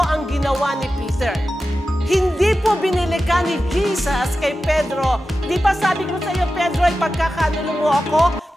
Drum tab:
CP |----x-------x---|----x-----------|----------------|----------------|
SD |----o-------o---|----o---o-o-oooo|o---o---o---o---|o---o---o---o---|
BD |o--o--o-o-o-----|o--o--o-o-------|o--o--o-o-o-----|o--o--o-o-----o-|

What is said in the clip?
ang ginawa ni Peter. Hindi po binili ka ni Jesus kay Pedro. Di ba sabi ko sa iyo, Pedro, ay pagkakanulong mo ako,